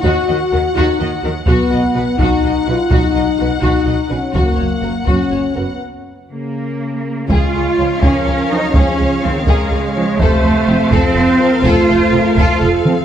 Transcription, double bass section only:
X:1
M:6/8
L:1/8
Q:3/8=83
K:Gb
V:1 name="Double bass section" clef=bass
E,, E,, E,, E,, E,, E,, | =B,,, B,,, B,,, B,,, B,,, B,,, | =B,,, B,,, B,,, B,,, B,,, B,,, | G,,, G,,, G,,, G,,, G,,, G,,, |
z6 | [K:Db] D,, D,, D,, D,, D,, z | D,, D,, D,, D,, D,, z | F,,, F,,, F,,, F,,, F,,, z |
F,,, F,,, F,,, F,,, F,,, z |]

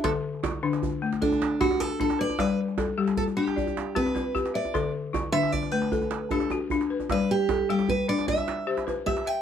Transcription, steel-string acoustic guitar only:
X:1
M:12/8
L:1/8
Q:3/8=102
K:G
V:1 name="Steel-string acoustic guitar"
A z4 z D2 F A A d | B z3 A G3 B3 d- | d z2 e d B3 A z3 | B G2 G B d e3 z e g |]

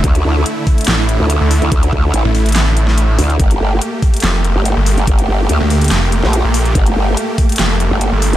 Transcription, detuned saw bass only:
X:1
M:4/4
L:1/16
Q:"Swing 16ths" 1/4=143
K:Gdor
V:1 name="Detuned saw bass" clef=bass
z8 A,,,3 z2 D,,2 z | z4 z A,,,3 A,,,6 z2 | z8 F,,,3 z2 G,,,2 z | z4 z D,,3 F,,,3 z2 B,,,3 |
z8 F,,,3 z2 G,,,2 z |]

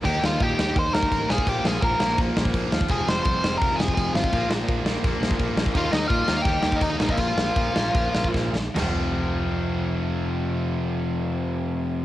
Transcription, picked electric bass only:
X:1
M:4/4
L:1/8
Q:1/4=168
K:Bbdor
V:1 name="Picked electric bass" clef=bass
E,, E,, B,, E,, E,, E,, =A,,, B,,, | B,,, B,,, B,, B,,, B,,, B,,, B,,, E,, | F,,, F,,, C,, F,,, F,,, F,,, F,,, A,,, | B,,, B,,, B,, B,,, B,,, B,,, B,,, B,,, |
E,, E,, B,, E,, E,, E,, E,, B,,, | B,,, B,,, B,, B,,, B,,, B,,, B,,, B,,, | F,,,8- | F,,,8 |]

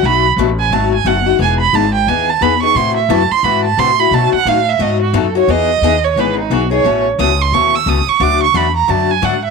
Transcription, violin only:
X:1
M:4/4
L:1/8
Q:"Swing" 1/4=176
K:E
V:1 name="Violin"
b z2 g a g f2 | g b a =g ^g a b c' | =c' e a c' b a c' b | a f =f e d ^F A c |
d3 c B D F c- | c z d' =c' ^c' e' d' c' | =d' c' b ^a =a g f e |]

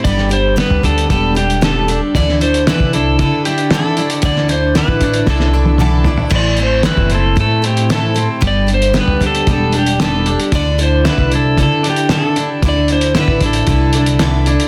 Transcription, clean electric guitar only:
X:1
M:4/4
L:1/8
Q:1/4=114
K:Dmix
V:1 name="Clean electric guitar"
G,2 B, D G, D A D | D,2 E D D, D A D | D,2 E D D, D A D | A,,2 E C A, C A C |
G,2 B, D G, D A D | D,2 E D D, D A D | D,2 E D D, D A D |]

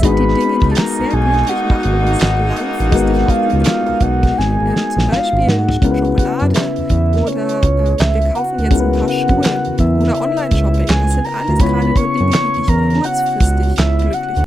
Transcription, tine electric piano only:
X:1
M:4/4
L:1/8
Q:"Swing 16ths" 1/4=83
K:C#dor
V:1 name="Tine electric piano"
[G,B,DFG]8 | [G,B,DFA]8 | [C,B,CEAB]8 | [C,B,CEAB]8 |
[C,B,CEc]8 |]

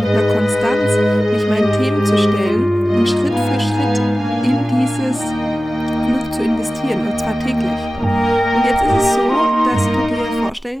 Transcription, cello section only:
X:1
M:3/4
L:1/8
Q:1/4=70
K:Eb
V:1 name="Cello section" clef=bass
A,,2 A,,2 A,,2 | G,,2 A,,2 B,,2 | E,,2 E,,2 E,,2 | B2 G E3 |]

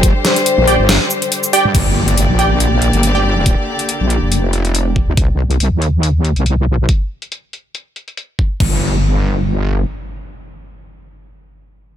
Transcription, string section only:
X:1
M:4/4
L:1/8
Q:"Swing 16ths" 1/4=140
K:Gm
V:1 name="String section"
[D,G,Gc]8 | [D,B,Gd]8- | [D,B,Gd]8 | z8 |
z8 | z8 | z8 |]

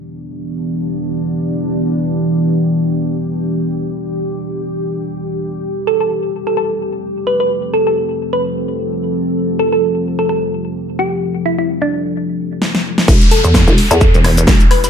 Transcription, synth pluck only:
X:1
M:4/4
L:1/16
Q:"Swing 16ths" 1/4=129
K:Ephr
V:1 name="Synth pluck"
z16 | z16 | z16 | z2 A A z3 A A z4 z B B |
z2 A A z3 B4 z4 z | z2 A A z3 A A z4 z G z | z2 E E z D6 z4 z | z2 A A z3 A A z4 z B B |]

